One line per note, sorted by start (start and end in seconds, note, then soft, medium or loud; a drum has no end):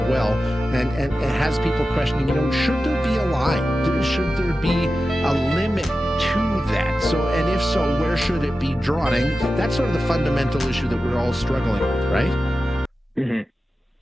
0.00 1.06 A#1 medium
0.00 1.06 A#2 medium
0.00 3.43 F3 medium
0.00 2.24 A#3 medium
0.00 4.64 A#3 medium
0.00 2.24 D4 medium
0.00 2.25 D4 medium
0.00 0.93 F4 medium
0.00 2.25 F4 medium
0.00 0.93 A4 medium
0.00 2.24 A4 medium
0.00 2.26 A4 medium
0.00 0.66 C5 loud
0.00 2.26 D5 medium
1.10 1.85 A1 medium
1.10 2.25 D4 medium
1.10 2.25 F4 medium
1.10 2.25 A4 loud
1.89 2.25 A#1 medium
2.28 3.43 C2 loud
2.28 3.43 C3 medium
2.28 3.45 A#3 medium
2.28 3.45 C4 medium
2.28 3.47 C4 medium
2.28 3.47 F4 medium
2.28 3.44 F4 medium
2.28 3.46 G4 medium
2.28 4.64 G4 medium
2.28 3.44 G4 medium
2.28 3.47 C5 medium
2.28 3.48 C5 loud
3.46 4.22 C2 loud
3.46 4.62 C3 medium
3.46 4.65 E3 medium
3.46 4.65 A#3 medium
3.46 4.64 C4 medium
3.46 7.01 C4 medium
3.46 3.53 D4 soft
3.46 4.66 G4 medium
3.46 4.63 G4 medium
3.46 4.63 A#4 medium
3.46 4.66 C5 medium
3.46 4.38 D5 loud
3.53 4.65 E4 medium
4.26 4.63 G1 medium
4.64 5.81 F1 loud
4.64 7.01 F3 medium
4.64 9.39 F3 medium
4.64 6.99 A3 medium
4.64 7.00 C4 medium
4.64 7.00 E4 medium
4.64 7.02 E4 medium
4.64 9.39 A4 medium
4.64 5.82 A4 medium
4.68 5.82 E4 medium
4.68 7.01 C5 medium
4.68 5.05 C5 loud
5.09 5.47 E5 loud
5.50 5.66 E5 loud
5.84 6.60 E1 medium
5.84 7.01 A4 medium
5.84 clap loud
5.89 6.62 D5 loud
6.64 7.01 A1 medium
6.69 7.06 C5 medium
7.02 8.19 A#1 loud
7.02 8.19 A#2 medium
7.02 9.37 A#3 medium
7.02 12.85 A#3 medium
7.02 9.38 D4 medium
7.02 11.78 D4 medium
7.02 9.38 F4 medium
7.02 8.72 F4 medium
7.02 9.39 A4 medium
7.06 8.73 A4 medium
7.06 9.39 D5 medium
7.06 8.78 D5 loud
8.22 8.98 F1 medium
8.22 clap loud
9.02 9.39 A1 medium
9.02 9.41 C5 loud
9.40 10.57 A#1 loud
9.40 10.58 A#2 medium
9.40 12.85 F3 medium
9.40 9.48 A3 medium
9.40 11.77 D4 medium
9.40 11.77 F4 medium
9.40 10.59 F4 medium
9.40 11.78 G4 medium
9.40 12.85 G4 medium
9.40 10.59 G4 medium
9.44 11.78 A#3 medium
9.44 10.59 C5 loud
9.44 11.78 D5 medium
10.61 11.37 F1 loud
10.61 12.85 D4 medium
10.61 12.85 F4 medium
10.61 clap loud
10.65 12.85 A#4 loud
11.41 11.78 A#1 medium
11.80 12.85 C2 medium
11.80 12.85 C3 medium
11.80 12.85 A#3 medium
11.80 12.85 C4 medium
11.80 11.88 E4 medium
11.80 12.85 G4 medium
11.80 12.85 C5 medium
11.88 12.85 F4 medium